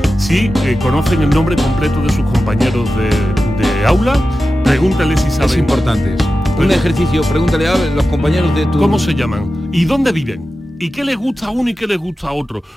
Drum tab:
HH |xxxxxxxx|xxxxxxxo|xxxxxxxx|xxxxxxxx|
SD |--o-o-o-|--o-o-o-|--o-o-o-|--o---o-|
BD |o---oo--|oo--oo-o|o---oo--|oo---o-o|

HH |--------|--------|
SD |--------|--------|
BD |--------|--------|